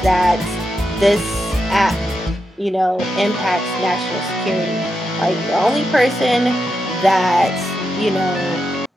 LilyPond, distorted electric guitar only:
\new Staff \with { instrumentName = "Distorted electric guitar" } { \clef bass \time 4/4 \key b \major \tempo 4 = 162 <a, e a>8 <e a>8 <a, e a>8 <e a>4 <e a>8 <a, e a>4 | <a, e a>8 <e a>8 <a, e a>8 <e a>8 r2 | <b, fis b>4 <b, fis b>8 <fis b>4 <fis b>8 <b, fis b>4 | <a, e a>4 <a, e a>8 <e a>4 <e a>8 <a, e a>4 |
<b, fis b>4 <b, fis b>8 <fis b>4 <fis b>8 <b, fis b>4 | <fis, cis fis>4 <fis, cis fis>8 <cis fis>4 <cis fis>8 <fis, cis fis>4 | }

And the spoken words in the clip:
that this app you know, impacts national security. Like the only person that, you know,